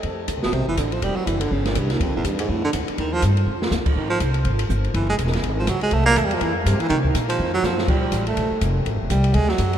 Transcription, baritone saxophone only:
X:1
M:4/4
L:1/8
Q:"Swing" 1/4=245
K:Dm
V:1 name="Baritone saxophone" clef=bass
z3 =B,, C, E, D, F, | G, ^F, E, D, _D, B,, G,, _E,, | F,, E,, G,, _A,, =A,, D, z2 | _E, F, z6 |
_E, F, z6 | E, _A, z3 F, _G, A, | A, B, (3A, G, F, E, G,, C, E, | _E, z2 F,2 _G, F,2 |
[K:Bb] G,3 A,3 z2 | z2 G,2 _A, ^F,3 |]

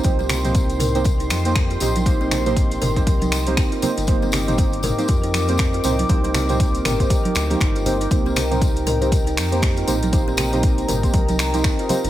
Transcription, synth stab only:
X:1
M:4/4
L:1/16
Q:"Swing 16ths" 1/4=119
K:Cm
V:1 name="Synth stab"
[B,CEGc]3 [B,CEGc]4 [B,CEGc] z3 [B,CEGc]3 [B,CEGc] z | [B,CEGc]3 [B,CEGc]4 [B,CEGc] z3 [B,CEGc]3 [B,CEGc] z | [B,CEGc]3 [B,CEGc]4 [B,CEGc] z3 [B,CEGc]3 [B,CEGc] z | [B,CEGc]3 [B,CEGc]4 [B,CEGc] z3 [B,CEGc]3 [B,CEGc] z |
[B,CEGc]3 [B,CEGc]4 [B,CEGc] z3 [B,CEGc]3 [B,CEGc] z | [B,CEGc]3 [B,CEGc]4 [B,CEGc] z3 [B,CEGc]3 [B,CEGc] z |]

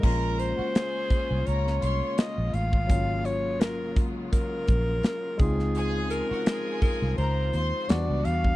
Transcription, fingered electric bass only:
X:1
M:4/4
L:1/16
Q:"Swing 16ths" 1/4=84
K:Bbm
V:1 name="Fingered electric bass" clef=bass
B,,,3 z4 C,, D,,2 C,, z2 B,,, =A,,,2 | A,,,6- A,,, z3 B,,,2 z2 D,,2- | D,,3 z4 C,, D,,2 E,, z =E,, D,, E,,2 |]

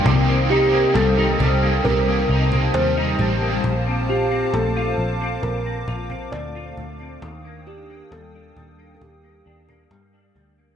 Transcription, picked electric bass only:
X:1
M:4/4
L:1/8
Q:1/4=67
K:Cdor
V:1 name="Picked electric bass" clef=bass
C,,2 C,, C,, C,, C,, E,, A,,, | B,,,2 B,,, B,,, B,,, B,,, D,, D,, | E,,2 E,, E,, E,, E,, G,, D,, |]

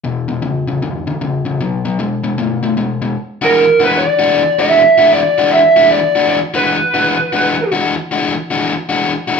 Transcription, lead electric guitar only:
X:1
M:4/4
L:1/8
Q:"Swing" 1/4=153
K:Emix
V:1 name="Lead electric guitar"
z8 | z8 | z ^A2 B d3 e- | e2 d2 e2 d2 |
d B6 z | z8 |]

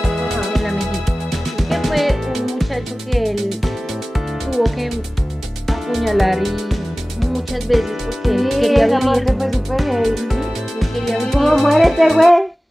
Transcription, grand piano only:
X:1
M:4/4
L:1/16
Q:1/4=117
K:Am
V:1 name="Grand piano"
[^G,B,E^G]12 z [G,B,EG]3 | [CEGA]12 [CEGA]4 | [DEFA]12 [DEFA]4 | [DEGB]12 [DEGB]4 |
[B,DGB]12 [B,DGB]4 | [CEGA]12 [CEGA]4 |]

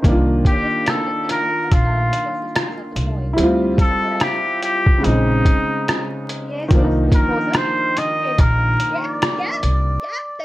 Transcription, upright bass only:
X:1
M:4/4
L:1/8
Q:"Swing 16ths" 1/4=72
K:Dphr
V:1 name="Upright bass" clef=bass
C,, z3 B,,, z2 C,, | D,, z3 B,,, z3 | C,, z3 B,,, z2 C,, |]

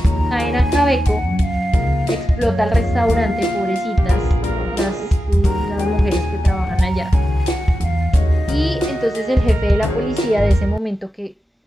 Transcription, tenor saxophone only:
X:1
M:4/4
L:1/16
Q:"Swing 16ths" 1/4=89
K:Ebm
V:1 name="Tenor saxophone"
z16 | z4 F3 =G A2 B2 A3 z | z16 | z4 G2 A2 B2 A2 B4 |]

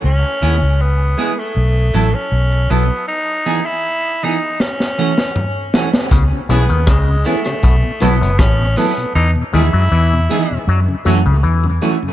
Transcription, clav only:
X:1
M:4/4
L:1/16
Q:1/4=79
K:C#m
V:1 name="Clav" clef=bass
z16 | z16 | C, z B,, D, C,2 z2 B,, z B,, F,, A,,2 z2 | E, z D, F, E,2 z2 F, z F, C, E,2 z2 |]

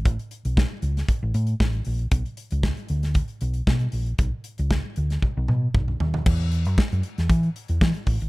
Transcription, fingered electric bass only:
X:1
M:4/4
L:1/16
Q:1/4=116
K:Bdor
V:1 name="Fingered electric bass" clef=bass
A,,, z2 B,,,2 z C,,2 z A,,, A,,2 A,,,2 _B,,,2 | B,,, z2 C,,2 z D,,3 z B,,,2 B,,2 _B,,,2 | B,,, z2 C,,2 z D,,2 z B,,, B,,2 B,,,2 ^D,,2 | E,,3 F,, z F,, z E,, E,2 z E,, E, z A,,, G,,, |]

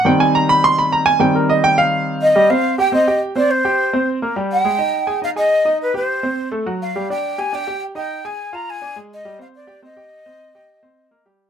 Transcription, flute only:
X:1
M:4/4
L:1/8
Q:1/4=209
K:Eb
V:1 name="Flute"
z8 | z6 z e- | e f2 g e2 z d | c4 z3 g- |
g4 f e3 | =B c4 z2 f- | f g2 a g2 z g- | g a2 b a2 z e- |
e f d2 e4- | e6 z2 |]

